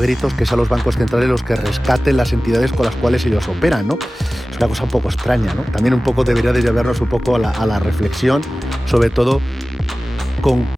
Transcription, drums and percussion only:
0.20 closed hi-hat medium
0.38 kick loud
0.49 clap loud
0.49 closed hi-hat medium
0.79 clap medium
0.97 kick medium
1.08 closed hi-hat medium
1.37 closed hi-hat medium
1.56 closed hi-hat soft
1.67 clap loud
1.67 closed hi-hat medium
1.85 snare medium
1.85 closed hi-hat medium
1.91 closed hi-hat medium
1.96 closed hi-hat medium
2.25 kick loud
2.25 closed hi-hat medium
2.55 closed hi-hat medium
2.73 kick loud
2.84 clap loud
2.84 closed hi-hat medium
3.32 kick medium
3.43 clap medium
3.43 closed hi-hat medium
3.73 snare soft
3.73 closed hi-hat medium
3.91 closed hi-hat soft
4.02 clap loud
4.02 closed hi-hat medium
4.20 kick loud
4.20 closed hi-hat medium
4.26 closed hi-hat medium
4.31 kick medium
4.31 closed hi-hat medium
4.61 kick loud
4.61 closed hi-hat medium
4.90 closed hi-hat medium
5.09 kick loud
5.20 clap loud
5.20 closed hi-hat medium
5.49 clap medium
5.67 kick medium
5.78 closed hi-hat medium
6.08 closed hi-hat medium
6.26 closed hi-hat soft
6.37 clap loud
6.37 closed hi-hat medium
6.56 snare medium
6.56 closed hi-hat soft
6.61 closed hi-hat medium
6.67 closed hi-hat medium
6.96 kick loud
6.96 closed hi-hat medium
7.26 closed hi-hat medium
7.44 kick loud
7.55 clap loud
7.55 closed hi-hat medium
8.03 kick medium
8.14 clap medium
8.14 closed hi-hat medium
8.43 snare soft
8.43 closed hi-hat medium
8.62 closed hi-hat soft
8.73 clap loud
8.73 closed hi-hat medium
8.91 kick loud
8.91 closed hi-hat soft
8.97 closed hi-hat medium
9.02 kick medium
9.02 closed hi-hat medium
9.31 kick loud
9.31 closed hi-hat medium
9.61 closed hi-hat medium
9.79 kick loud
9.90 clap loud
9.90 closed hi-hat medium
10.20 clap medium
10.20 open hi-hat medium
10.38 kick medium
10.49 closed hi-hat medium

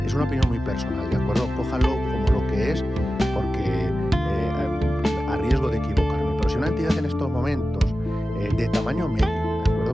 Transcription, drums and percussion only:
0.43 kick loud
0.43 floor tom loud
1.12 floor tom medium
1.36 snare loud
1.81 kick medium
2.27 kick medium
2.27 floor tom medium
2.96 floor tom medium
3.20 snare loud
4.12 kick loud
4.12 floor tom loud
4.82 floor tom medium
5.05 snare loud
5.51 kick medium
5.97 kick medium
5.97 floor tom medium
6.43 kick medium
6.66 floor tom medium
6.90 snare loud
7.81 kick medium
7.81 floor tom loud
8.50 floor tom medium
8.73 snare loud
9.19 kick medium
9.65 kick medium
9.65 floor tom medium

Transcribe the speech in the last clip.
es una opinión muy personal, ¿de acuerdo? Cójanlo como lo que es, porque eh, a riesgo de equivocarme. Pero si una entidad en estos momentos eh, de tamaño medio, ¿de acuerdo?